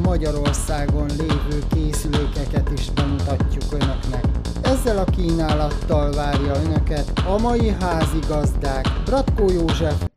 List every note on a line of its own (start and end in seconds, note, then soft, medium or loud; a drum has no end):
0.05 kick loud
0.05 cross-stick soft
0.05 closed hi-hat medium
0.15 0.22 F1 medium
0.15 closed hi-hat soft
0.26 0.32 F1 loud
0.26 open hi-hat loud
0.36 0.43 F1 medium
0.36 closed hi-hat medium
0.46 kick loud
0.46 cross-stick medium
0.46 clap loud
0.46 closed hi-hat medium
0.57 0.64 D#1 medium
0.57 closed hi-hat soft
0.67 0.74 D#1 loud
0.67 open hi-hat loud
0.78 0.85 D#1 medium
0.78 cross-stick soft
0.78 closed hi-hat medium
0.88 kick loud
0.88 closed hi-hat medium
0.99 1.06 A#1 medium
0.99 closed hi-hat soft
1.09 1.16 A#1 loud
1.09 open hi-hat loud
1.20 1.27 A#1 medium
1.20 cross-stick medium
1.20 closed hi-hat medium
1.30 kick loud
1.30 clap loud
1.30 closed hi-hat medium
1.41 1.48 F1 medium
1.41 closed hi-hat soft
1.51 1.58 F1 loud
1.51 cross-stick soft
1.51 open hi-hat loud
1.62 1.69 F1 loud
1.62 closed hi-hat medium
1.72 kick loud
1.72 closed hi-hat medium
1.83 1.90 F1 medium
1.83 closed hi-hat soft
1.93 2.00 F1 loud
1.93 cross-stick medium
1.93 open hi-hat loud
2.04 2.11 F1 loud
2.04 closed hi-hat soft
2.14 kick loud
2.14 clap loud
2.14 closed hi-hat soft
2.25 2.32 F1 medium
2.25 cross-stick soft
2.25 closed hi-hat soft
2.35 2.42 F1 loud
2.35 open hi-hat loud
2.46 2.53 F1 medium
2.46 closed hi-hat medium
2.56 kick loud
2.56 closed hi-hat medium
2.67 2.74 F1 medium
2.67 cross-stick medium
2.67 closed hi-hat soft
2.77 2.84 F1 loud
2.77 open hi-hat loud
2.88 2.94 F1 medium
2.88 closed hi-hat medium
2.98 kick loud
2.98 cross-stick soft
2.98 clap loud
2.98 closed hi-hat medium
3.09 3.15 F2 medium
3.09 closed hi-hat soft
3.19 3.26 F2 loud
3.19 open hi-hat loud
3.30 3.36 F2 medium
3.30 closed hi-hat medium
3.40 kick loud
3.40 cross-stick medium
3.40 closed hi-hat medium
3.51 3.57 F1 medium
3.51 closed hi-hat soft
3.61 3.68 F1 loud
3.61 open hi-hat loud
3.72 3.78 F1 medium
3.72 cross-stick soft
3.72 closed hi-hat soft
3.82 kick loud
3.82 clap loud
3.82 closed hi-hat soft
3.93 3.99 D#1 medium
3.93 closed hi-hat soft
4.03 4.10 D#1 loud
4.03 open hi-hat medium
4.14 4.20 D#1 medium
4.14 cross-stick medium
4.14 closed hi-hat soft
4.24 kick loud
4.24 closed hi-hat medium
4.35 4.41 A#1 medium
4.35 closed hi-hat soft
4.45 4.52 A#1 loud
4.45 cross-stick soft
4.45 open hi-hat loud
4.56 4.62 A#1 medium
4.56 closed hi-hat soft
4.66 kick loud
4.66 clap loud
4.66 closed hi-hat soft
4.77 4.83 F1 medium
4.77 closed hi-hat soft
4.87 4.94 F1 loud
4.87 cross-stick medium
4.87 open hi-hat medium
4.98 5.04 F1 medium
4.98 closed hi-hat medium
5.08 kick loud
5.08 closed hi-hat medium
5.18 5.25 F1 medium
5.18 closed hi-hat soft
5.29 5.36 F1 loud
5.29 cross-stick soft
5.29 open hi-hat loud
5.39 5.46 F1 loud
5.39 closed hi-hat medium
5.50 kick loud
5.50 clap loud
5.50 closed hi-hat medium
5.60 5.67 F1 medium
5.60 closed hi-hat soft
5.71 5.78 F1 medium
5.71 cross-stick medium
5.71 open hi-hat medium
5.81 5.88 F1 medium
5.81 closed hi-hat medium
5.92 kick loud
5.92 closed hi-hat medium
6.02 6.09 F1 medium
6.02 cross-stick soft
6.02 closed hi-hat soft
6.13 6.20 F1 loud
6.13 open hi-hat loud
6.23 6.30 F1 loud
6.23 closed hi-hat soft
6.34 kick loud
6.34 clap loud
6.34 closed hi-hat medium
6.44 6.51 F2 medium
6.44 cross-stick medium
6.44 closed hi-hat soft
6.55 6.62 F2 medium
6.55 open hi-hat medium
6.65 6.72 F2 medium
6.65 closed hi-hat medium
6.76 kick loud
6.76 cross-stick soft
6.76 closed hi-hat medium
6.86 6.93 F1 medium
6.86 closed hi-hat soft
6.97 7.04 F1 loud
6.97 open hi-hat loud
7.07 7.14 F1 medium
7.07 closed hi-hat soft
7.18 kick loud
7.18 cross-stick medium
7.18 clap loud
7.18 closed hi-hat medium
7.28 7.35 D#1 medium
7.28 closed hi-hat soft
7.39 7.46 D#1 medium
7.39 open hi-hat medium
7.49 7.56 D#1 medium
7.49 cross-stick soft
7.49 closed hi-hat soft
7.60 kick loud
7.60 closed hi-hat medium
7.70 7.77 A#1 medium
7.70 closed hi-hat soft
7.81 7.87 A#1 loud
7.81 open hi-hat loud
7.91 7.98 A#1 medium
7.91 cross-stick medium
7.91 closed hi-hat medium
8.02 kick loud
8.02 clap loud
8.02 closed hi-hat medium
8.12 8.19 F1 medium
8.12 closed hi-hat soft
8.23 8.29 F1 medium
8.23 cross-stick soft
8.23 open hi-hat medium
8.33 8.40 F1 medium
8.33 closed hi-hat medium
8.44 kick loud
8.44 closed hi-hat medium
8.54 8.61 F1 medium
8.54 closed hi-hat soft
8.65 8.71 F1 loud
8.65 cross-stick medium
8.65 open hi-hat loud
8.75 8.82 F1 medium
8.75 closed hi-hat medium
8.86 kick loud
8.86 clap loud
8.86 closed hi-hat medium
8.96 9.03 F1 medium
8.96 cross-stick soft
8.96 closed hi-hat soft
9.07 9.13 F1 loud
9.07 open hi-hat medium
9.17 9.24 F1 medium
9.17 closed hi-hat medium
9.28 kick loud
9.28 closed hi-hat medium
9.38 9.45 F1 medium
9.38 cross-stick medium
9.38 closed hi-hat soft
9.49 9.55 F1 loud
9.49 open hi-hat loud
9.59 9.66 F1 medium
9.59 closed hi-hat medium
9.70 kick loud
9.70 cross-stick soft
9.70 clap loud
9.70 closed hi-hat medium
9.80 9.87 F2 medium
9.80 closed hi-hat soft
9.91 9.97 F2 medium
9.91 open hi-hat medium
10.01 10.07 F2 medium
10.01 closed hi-hat medium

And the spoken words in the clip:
Magyarországon lévő készülékeket is bemutatjuk önöknek. Ezzel a kínálattal várja önöket a mai házigazdák Bratkó József